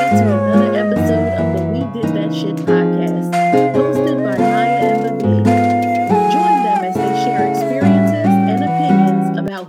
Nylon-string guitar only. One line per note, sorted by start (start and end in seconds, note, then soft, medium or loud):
0.11 0.94 G#2 medium
0.11 0.38 G#3 medium
0.11 0.38 A#3 medium
0.11 0.38 F4 medium
0.53 0.82 G#3 medium
0.53 0.82 A#3 medium
0.53 0.82 F4 medium
0.96 1.79 F#2 medium
0.96 1.23 E3 medium
0.96 1.24 A#3 medium
0.96 1.24 D#4 medium
1.38 1.81 E3 medium
1.38 1.81 A#3 soft
1.81 2.65 C#3 medium
2.03 2.64 E3 medium
2.03 2.64 A#3 medium
2.03 2.64 D#4 medium
2.67 3.51 F3 medium
2.67 3.25 C4 medium
2.67 3.25 D#4 medium
2.67 3.25 G#4 medium
3.52 4.36 C3 medium
3.52 3.65 C4 medium
3.52 3.65 D#4 medium
3.52 3.66 G#4 medium
3.74 3.92 C4 medium
3.74 3.92 D#4 medium
3.74 3.92 G#4 medium
3.95 4.24 C4 medium
3.95 4.24 D#4 medium
3.95 4.24 G#4 medium
4.37 5.21 C#3 medium
4.37 4.66 B3 medium
4.37 4.66 F4 medium
4.37 4.66 A4 medium
4.80 5.42 B3 soft
4.80 5.42 F4 soft
4.80 5.42 A4 medium
5.23 6.07 G#2 medium
5.45 6.06 B3 medium
5.45 6.06 F4 medium
5.45 6.06 A4 medium
6.09 6.93 F#3 medium
6.09 6.92 A3 medium
6.09 6.92 E4 medium
6.09 6.92 G#4 medium
6.95 7.79 C#3 medium
6.95 7.35 A3 medium
6.95 7.35 E4 medium
6.95 7.35 G#4 medium
7.38 7.67 A3 medium
7.38 7.67 E4 soft
7.38 7.67 G#4 medium
7.81 8.64 A2 medium
7.81 8.09 G3 medium
7.81 8.09 C#4 medium
7.81 8.09 F#4 medium
8.24 8.66 G3 medium
8.24 8.67 C#4 soft
8.24 8.67 F#4 medium
8.67 9.48 E3 medium
8.89 9.48 G3 medium
8.89 9.48 C#4 medium
8.89 9.48 F#4 medium